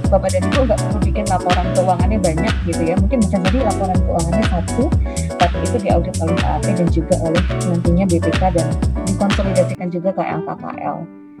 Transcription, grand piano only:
0.04 A3 D4 E4 F#4 C#5
0.41 A3 D4 E4 F#4 D5
0.77 A3 D4 E4 F#4 C#5
1.15 A3 D4 E4 F#4 C#5
1.39 A3 D4 E4 F#4 C#5
1.63 A3 D4 E4 F#4 C#5
1.99 B3 C#4 E4 F#4 C#5
2.37 B3 C#4 E4 F#4 E5
2.72 B3 C#4 E4 F#4 C#5
3.10 B3 C#4 E4 F#4 C#5
3.34 B3 C#4 E4 F#4 C#5
3.59 B3 C#4 E4 F#4 C#5
3.94 B3 C#4 E4 F#4 C#5
4.32 B3 C#4 E4 F#4 E5
4.67 B3 C#4 E4 F#4 C#5
5.05 B3 C#4 E4 F#4 C#5
5.29 B3 C#4 E4 F#4 C#5
5.54 B3 C#4 E4 F#4 C#5
5.89 A3 D4 E4 F#4 C#5
6.27 A3 D4 E4 F#4 D5
6.63 A3 D4 E4 F#4 C#5
7.00 A3 D4 E4 F#4 C#5
7.25 A3 D4 E4 F#4 C#5
7.49 A3 D4 E4 F#4 C#5
7.85 A3 D4 E4 F#4 C#5
8.22 A3 D4 E4 F#4 D5
8.58 A3 D4 E4 F#4 C#5
8.95 A3 D4 E4 F#4 C#5
9.19 A3 D4 E4 F#4 C#5
9.44 A3 D4 E4 F#4 C#5

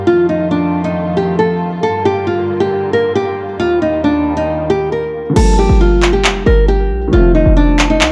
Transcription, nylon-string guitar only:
0.07 F4
0.29 D#4
0.51 D4
0.84 D#4
1.17 G4
1.39 A4
1.83 A4
2.05 G4
2.27 F4
2.60 G4
2.93 A#4
3.15 G4
3.60 F4
3.82 D#4
4.04 D4
4.37 D#4
4.70 G4
4.92 A#4
5.36 A4
5.59 G4
5.81 F4
6.13 G4
6.46 A#4
6.68 G4
7.13 F4
7.35 D#4
7.57 D4
7.90 D#4

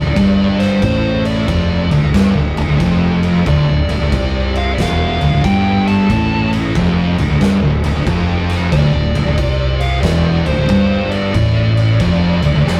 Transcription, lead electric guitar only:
Already playing: D5
0.58 C5
0.83 C5
1.26 D5
3.48 D5
4.58 F5
4.75 D5
4.82 F5
5.44 G5
5.88 A5
8.72 D5
9.81 F5
10.02 D5
10.46 C5
11.11 D5

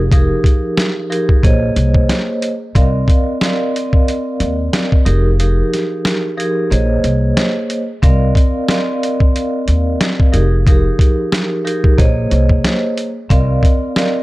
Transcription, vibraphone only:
0.13 F3 D#4 G4 G#4 A#4
1.10 F3 D#4 G4 G#4 A#4
1.43 A#3 G#4 C5 C#5 D#5
2.75 C4 A#4 D5 D#5 F5
3.42 C4 A#4 D5 D#5 F5
5.05 F3 D#4 G4 G#4 A#4
5.40 F3 D#4 G4 G#4 A#4
6.37 F3 D#4 G4 G#4 A#4
6.70 A#3 G#4 C5 C#5 D#5
8.02 C4 A#4 D5 D#5 F5
8.69 C4 A#4 D5 D#5 F5
10.32 F3 D#4 G4 G#4 A#4
10.68 F3 D#4 G4 G#4 A#4
11.65 F3 D#4 G4 G#4 A#4
11.98 A#3 G#4 C5 C#5 D#5
13.30 C4 A#4 D5 D#5 F5
13.96 C4 A#4 D5 D#5 F5

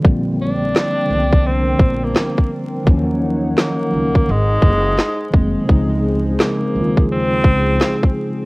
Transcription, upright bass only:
0.05 A#1
1.10 C2
1.80 A#1
2.87 D#2
3.93 C#2
4.29 G#1
4.62 F#1
5.33 F1
5.69 C#2
6.76 D#2
7.45 C#2

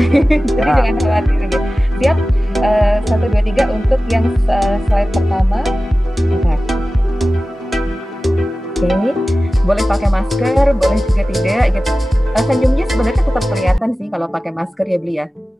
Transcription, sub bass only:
Already playing: E2
0.48 E1
1.00 E2
1.52 E1
2.03 E2
2.55 E1
3.07 E2
3.59 E1
4.10 E2
4.62 E1
5.14 E2
5.65 E1
6.17 E2
6.69 E1
7.21 E2
7.72 E1
8.24 E2
8.76 E1
9.28 E2
9.79 A1
10.31 A2
10.83 A1
11.35 A2
11.86 A1
12.38 A2
12.90 A1
13.41 A2

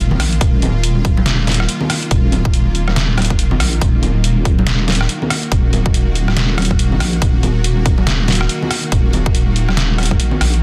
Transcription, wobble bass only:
Already playing: D#1
0.11 F1
0.20 A#1
0.41 D#1
2.11 D#1
3.52 F1
3.60 A#1
3.81 D#1
5.52 D#1
6.92 F1
7.01 A#1
7.22 D#1
8.92 D#1
10.41 A#1

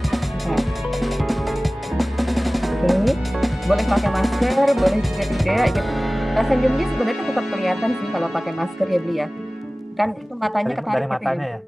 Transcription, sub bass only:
Already playing: C#2
0.22 F#1
1.91 C#2
2.54 G#1
2.72 G#1
3.07 B1
4.77 G#1
5.40 G#2
5.57 D#1
5.75 F#1

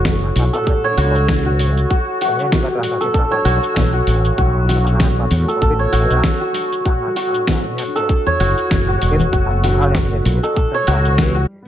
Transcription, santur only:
Already playing: E4 F#4 A4 C#5
0.53 A4
0.67 A4
0.84 C#5
0.97 F#4
1.46 F#4
1.90 F#4
2.21 F#4
3.01 A4
3.14 A4
3.31 C#5
3.45 F#4
3.94 F#4
4.38 F#4
4.69 F#4
5.48 A4
5.62 A4
5.79 C#5
5.92 F#4
6.41 F#4
6.86 F#4
7.16 F#4
7.96 A4
8.09 A4
8.27 C#5
8.40 F#4
8.88 F#4
9.33 F#4
9.64 F#4
10.43 A4
10.57 A4
10.74 C#5
10.87 F#4
11.36 F#4

